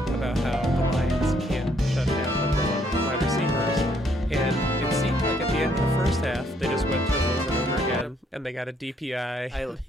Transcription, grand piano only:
0, 0, Header, 1, 2, 480
1, 0, Start_track
1, 0, Key_signature, 0, "major"
1, 0, Tempo, 285036
1, 1078, Time_signature, 4, 2, 24, 8
1, 13496, End_track
2, 0, Start_track
2, 0, Title_t, "Grand piano"
2, 0, Program_c, 0, 0
2, 113, Note_on_c, 0, 55, 56
2, 119, Note_on_c, 0, 58, 53
2, 140, Note_on_c, 0, 61, 68
2, 463, Note_off_c, 0, 55, 0
2, 466, Note_off_c, 0, 58, 0
2, 477, Note_off_c, 0, 61, 0
2, 900, Note_on_c, 0, 77, 102
2, 1058, Note_on_c, 0, 53, 61
2, 1068, Note_on_c, 0, 60, 54
2, 1077, Note_on_c, 0, 64, 71
2, 1340, Note_off_c, 0, 77, 0
2, 1366, Note_on_c, 0, 76, 85
2, 1813, Note_off_c, 0, 76, 0
2, 1859, Note_on_c, 0, 75, 88
2, 1979, Note_off_c, 0, 53, 0
2, 1984, Note_off_c, 0, 60, 0
2, 1989, Note_off_c, 0, 64, 0
2, 2039, Note_on_c, 0, 53, 56
2, 2047, Note_on_c, 0, 59, 53
2, 2057, Note_on_c, 0, 63, 61
2, 2386, Note_off_c, 0, 53, 0
2, 2390, Note_off_c, 0, 59, 0
2, 2395, Note_off_c, 0, 63, 0
2, 2476, Note_off_c, 0, 75, 0
2, 13496, End_track
0, 0, End_of_file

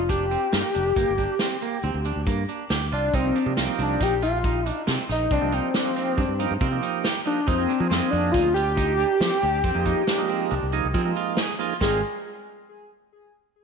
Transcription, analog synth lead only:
0, 0, Header, 1, 2, 480
1, 0, Start_track
1, 0, Tempo, 434153
1, 1066, Time_signature, 5, 2, 24, 8
1, 15078, End_track
2, 0, Start_track
2, 0, Title_t, "Analog synth lead"
2, 0, Program_c, 0, 81
2, 111, Note_on_c, 0, 67, 110
2, 2948, Note_off_c, 0, 67, 0
2, 3240, Note_on_c, 0, 62, 97
2, 3478, Note_on_c, 0, 60, 101
2, 3494, Note_off_c, 0, 62, 0
2, 3954, Note_off_c, 0, 60, 0
2, 4222, Note_on_c, 0, 62, 99
2, 4450, Note_on_c, 0, 67, 119
2, 4467, Note_off_c, 0, 62, 0
2, 4670, Note_off_c, 0, 67, 0
2, 4677, Note_on_c, 0, 65, 99
2, 5186, Note_off_c, 0, 65, 0
2, 5186, Note_on_c, 0, 63, 99
2, 5349, Note_off_c, 0, 63, 0
2, 5658, Note_on_c, 0, 63, 101
2, 5881, Note_on_c, 0, 62, 104
2, 5898, Note_off_c, 0, 63, 0
2, 6122, Note_on_c, 0, 60, 108
2, 6139, Note_off_c, 0, 62, 0
2, 7555, Note_off_c, 0, 60, 0
2, 8033, Note_on_c, 0, 62, 92
2, 8259, Note_on_c, 0, 60, 98
2, 8276, Note_off_c, 0, 62, 0
2, 8732, Note_off_c, 0, 60, 0
2, 8739, Note_on_c, 0, 60, 92
2, 8956, Note_off_c, 0, 60, 0
2, 8963, Note_on_c, 0, 62, 97
2, 9196, Note_on_c, 0, 65, 114
2, 9213, Note_off_c, 0, 62, 0
2, 9437, Note_off_c, 0, 65, 0
2, 9444, Note_on_c, 0, 67, 114
2, 12529, Note_off_c, 0, 67, 0
2, 13068, Note_on_c, 0, 68, 91
2, 13290, Note_off_c, 0, 68, 0
2, 15078, End_track
0, 0, End_of_file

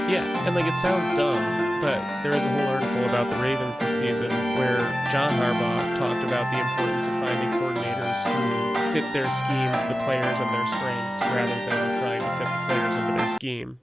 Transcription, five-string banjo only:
0, 0, Header, 1, 2, 480
1, 0, Start_track
1, 0, Key_signature, -2, "minor"
1, 0, Tempo, 493827
1, 338, Time_signature, 3, 2, 24, 8
1, 13003, End_track
2, 0, Start_track
2, 0, Title_t, "Five-string banjo"
2, 0, Program_c, 0, 105
2, 0, Note_on_c, 0, 55, 66
2, 108, Note_on_c, 0, 62, 54
2, 334, Note_on_c, 0, 60, 59
2, 337, Note_off_c, 0, 55, 0
2, 337, Note_off_c, 0, 62, 0
2, 587, Note_on_c, 0, 65, 57
2, 816, Note_on_c, 0, 57, 57
2, 1019, Note_off_c, 0, 60, 0
2, 1056, Note_off_c, 0, 65, 0
2, 1068, Note_on_c, 0, 65, 52
2, 1283, Note_off_c, 0, 57, 0
2, 1295, Note_on_c, 0, 57, 63
2, 1536, Note_off_c, 0, 65, 0
2, 1548, Note_on_c, 0, 65, 56
2, 1773, Note_off_c, 0, 57, 0
2, 1777, Note_off_c, 0, 65, 0
2, 1777, Note_on_c, 0, 55, 70
2, 2028, Note_on_c, 0, 62, 52
2, 2244, Note_off_c, 0, 62, 0
2, 2255, Note_on_c, 0, 62, 65
2, 2511, Note_on_c, 0, 67, 56
2, 2728, Note_off_c, 0, 62, 0
2, 2740, Note_on_c, 0, 62, 66
2, 2991, Note_off_c, 0, 55, 0
2, 2995, Note_on_c, 0, 55, 58
2, 3174, Note_off_c, 0, 67, 0
2, 3210, Note_off_c, 0, 62, 0
2, 3221, Note_on_c, 0, 62, 64
2, 3656, Note_off_c, 0, 55, 0
2, 3702, Note_on_c, 0, 67, 59
2, 3903, Note_off_c, 0, 62, 0
2, 3954, Note_on_c, 0, 62, 56
2, 4171, Note_off_c, 0, 67, 0
2, 4182, Note_on_c, 0, 67, 57
2, 4424, Note_off_c, 0, 62, 0
2, 4436, Note_on_c, 0, 62, 59
2, 4661, Note_off_c, 0, 67, 0
2, 4662, Note_off_c, 0, 62, 0
2, 4666, Note_on_c, 0, 60, 62
2, 4915, Note_on_c, 0, 67, 63
2, 5146, Note_on_c, 0, 57, 57
2, 5397, Note_on_c, 0, 65, 55
2, 5576, Note_off_c, 0, 67, 0
2, 5627, Note_on_c, 0, 67, 68
2, 5825, Note_off_c, 0, 57, 0
2, 5878, Note_off_c, 0, 60, 0
2, 5882, Note_on_c, 0, 60, 55
2, 6057, Note_off_c, 0, 65, 0
2, 6093, Note_off_c, 0, 60, 0
2, 6105, Note_on_c, 0, 60, 59
2, 6306, Note_off_c, 0, 67, 0
2, 6359, Note_on_c, 0, 65, 60
2, 6588, Note_on_c, 0, 67, 59
2, 6784, Note_off_c, 0, 60, 0
2, 6835, Note_on_c, 0, 60, 57
2, 7018, Note_off_c, 0, 65, 0
2, 7053, Note_off_c, 0, 67, 0
2, 7064, Note_on_c, 0, 67, 57
2, 7312, Note_on_c, 0, 65, 57
2, 7495, Note_off_c, 0, 60, 0
2, 7540, Note_off_c, 0, 65, 0
2, 7542, Note_off_c, 0, 67, 0
2, 7542, Note_on_c, 0, 55, 74
2, 7792, Note_on_c, 0, 62, 62
2, 8018, Note_off_c, 0, 62, 0
2, 8018, Note_on_c, 0, 62, 54
2, 8272, Note_on_c, 0, 67, 58
2, 8496, Note_off_c, 0, 62, 0
2, 8500, Note_on_c, 0, 62, 55
2, 8752, Note_off_c, 0, 55, 0
2, 8756, Note_on_c, 0, 55, 54
2, 8979, Note_off_c, 0, 62, 0
2, 8983, Note_on_c, 0, 60, 65
2, 9233, Note_on_c, 0, 62, 61
2, 9459, Note_off_c, 0, 67, 0
2, 9462, Note_on_c, 0, 67, 56
2, 9663, Note_off_c, 0, 60, 0
2, 9715, Note_on_c, 0, 60, 57
2, 9894, Note_off_c, 0, 62, 0
2, 9929, Note_off_c, 0, 67, 0
2, 9941, Note_on_c, 0, 67, 60
2, 10117, Note_off_c, 0, 55, 0
2, 10194, Note_on_c, 0, 62, 50
2, 10375, Note_off_c, 0, 60, 0
2, 10420, Note_off_c, 0, 62, 0
2, 10420, Note_off_c, 0, 67, 0
2, 10421, Note_on_c, 0, 55, 77
2, 10899, Note_on_c, 0, 62, 63
2, 11102, Note_off_c, 0, 55, 0
2, 11150, Note_on_c, 0, 67, 57
2, 11365, Note_off_c, 0, 62, 0
2, 11377, Note_on_c, 0, 62, 60
2, 11631, Note_on_c, 0, 55, 55
2, 11812, Note_off_c, 0, 67, 0
2, 11854, Note_off_c, 0, 62, 0
2, 11858, Note_off_c, 0, 55, 0
2, 11858, Note_on_c, 0, 60, 69
2, 12109, Note_on_c, 0, 65, 60
2, 12336, Note_on_c, 0, 67, 56
2, 12540, Note_off_c, 0, 60, 0
2, 12589, Note_on_c, 0, 60, 59
2, 12771, Note_off_c, 0, 65, 0
2, 12803, Note_off_c, 0, 67, 0
2, 12814, Note_on_c, 0, 67, 58
2, 13003, Note_off_c, 0, 60, 0
2, 13003, Note_off_c, 0, 67, 0
2, 13003, End_track
0, 0, End_of_file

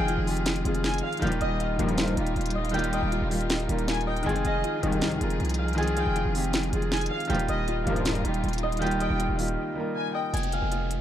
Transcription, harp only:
0, 0, Header, 1, 2, 480
1, 0, Start_track
1, 0, Key_signature, -4, "minor"
1, 0, Tempo, 379747
1, 1546, Time_signature, 4, 2, 24, 8
1, 13907, End_track
2, 0, Start_track
2, 0, Title_t, "Harp"
2, 0, Program_c, 0, 46
2, 0, Note_on_c, 0, 77, 84
2, 0, Note_on_c, 0, 80, 101
2, 106, Note_on_c, 0, 65, 77
2, 1296, Note_off_c, 0, 77, 0
2, 1301, Note_on_c, 0, 77, 81
2, 1520, Note_off_c, 0, 80, 0
2, 1542, Note_on_c, 0, 79, 102
2, 1787, Note_on_c, 0, 75, 81
2, 2024, Note_off_c, 0, 65, 0
2, 2029, Note_on_c, 0, 65, 86
2, 3221, Note_off_c, 0, 75, 0
2, 3226, Note_on_c, 0, 75, 91
2, 3405, Note_off_c, 0, 77, 0
2, 3454, Note_off_c, 0, 79, 0
2, 3459, Note_on_c, 0, 79, 108
2, 3705, Note_off_c, 0, 75, 0
2, 3710, Note_on_c, 0, 75, 85
2, 3938, Note_off_c, 0, 65, 0
2, 3943, Note_on_c, 0, 65, 80
2, 5138, Note_off_c, 0, 75, 0
2, 5143, Note_on_c, 0, 75, 81
2, 5388, Note_on_c, 0, 80, 107
2, 5464, Note_off_c, 0, 79, 0
2, 5633, Note_on_c, 0, 77, 76
2, 5859, Note_off_c, 0, 65, 0
2, 5864, Note_on_c, 0, 65, 75
2, 7057, Note_off_c, 0, 77, 0
2, 7062, Note_on_c, 0, 77, 81
2, 7284, Note_off_c, 0, 80, 0
2, 7303, Note_on_c, 0, 80, 104
2, 7397, Note_off_c, 0, 75, 0
2, 7540, Note_off_c, 0, 77, 0
2, 7545, Note_on_c, 0, 77, 88
2, 7779, Note_off_c, 0, 65, 0
2, 7784, Note_on_c, 0, 65, 78
2, 8977, Note_off_c, 0, 77, 0
2, 8982, Note_on_c, 0, 77, 86
2, 9199, Note_off_c, 0, 80, 0
2, 9222, Note_on_c, 0, 79, 101
2, 9467, Note_on_c, 0, 75, 83
2, 9704, Note_off_c, 0, 65, 0
2, 9709, Note_on_c, 0, 65, 84
2, 10903, Note_off_c, 0, 75, 0
2, 10908, Note_on_c, 0, 75, 91
2, 11086, Note_off_c, 0, 77, 0
2, 11136, Note_off_c, 0, 79, 0
2, 11141, Note_on_c, 0, 79, 108
2, 11386, Note_off_c, 0, 75, 0
2, 11391, Note_on_c, 0, 75, 86
2, 11618, Note_off_c, 0, 65, 0
2, 11623, Note_on_c, 0, 65, 79
2, 12818, Note_off_c, 0, 75, 0
2, 12823, Note_on_c, 0, 75, 80
2, 13066, Note_on_c, 0, 80, 106
2, 13142, Note_off_c, 0, 79, 0
2, 13312, Note_on_c, 0, 77, 72
2, 13538, Note_off_c, 0, 65, 0
2, 13543, Note_on_c, 0, 65, 72
2, 13907, Note_off_c, 0, 65, 0
2, 13907, Note_off_c, 0, 75, 0
2, 13907, Note_off_c, 0, 77, 0
2, 13907, Note_off_c, 0, 80, 0
2, 13907, End_track
0, 0, End_of_file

